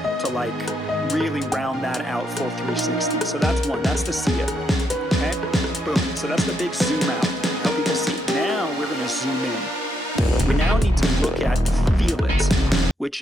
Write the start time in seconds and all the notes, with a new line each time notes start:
Already playing: D#5
0.04 G#2 D#3 B3 G#4 D#5
0.25 closed hi-hat
0.68 cross-stick, closed hi-hat
0.89 D#5
1.10 closed hi-hat
1.20 cross-stick
1.42 closed hi-hat
1.52 G5, closed hi-hat
1.73 A#2 F3 D4 A#4 F5
1.94 closed hi-hat
2.37 cross-stick, closed hi-hat
2.58 swell
2.68 cross-stick
2.79 closed hi-hat
3.11 closed hi-hat
3.21 cross-stick, closed hi-hat
3.42 D#2 D#3 C#4 A#4 F#5, kick, snare, riser
3.63 closed hi-hat
3.74 cross-stick
3.84 kick, snare
3.95 cross-stick
4.06 closed hi-hat
4.27 G#4, kick, snare
4.48 cross-stick, closed hi-hat
4.69 kick, snare
4.80 closed hi-hat
4.90 B4, closed hi-hat
5.11 E2 E3 G#4 D#5, kick, snare
5.32 closed hi-hat
5.43 cross-stick
5.53 kick, snare
5.64 cross-stick
5.75 closed hi-hat
5.96 kick, snare
6.17 closed hi-hat
6.38 kick, snare
6.49 closed hi-hat
6.59 closed hi-hat
6.80 G#2 D#3 B3 B4 D#5, kick, snare
7.01 snare, closed hi-hat
7.22 kick, snare
7.44 snare, closed hi-hat
7.65 A#4, kick, snare
7.86 snare, closed hi-hat
8.07 kick, snare
8.18 closed hi-hat
8.28 G4, snare, closed hi-hat
8.49 A#2 F3 D4 A#4 F5
10.18 D#1 F#3 A#3 D#4, kick, crash, impact
10.39 D#1, closed hi-hat
10.50 cross-stick
10.60 D#4 A#4 D#5
10.71 cross-stick
10.82 D#1, kick, open hi-hat
11.03 snare
11.24 E1, cross-stick, closed hi-hat
11.45 D#1
11.56 closed hi-hat
11.66 open hi-hat
11.87 kick
12.08 closed hi-hat
12.19 kick, cross-stick
12.29 F#1 D#4 A#4 D#5
12.40 cross-stick
12.51 kick, snare, open hi-hat
12.72 D#1, snare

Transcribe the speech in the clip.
to like really round that out full 360. So that's one. That's the see it. Okay. Boom. So that's the big zoom out, help people see. Now we're going to zoom in. We now need to look at the feel it, which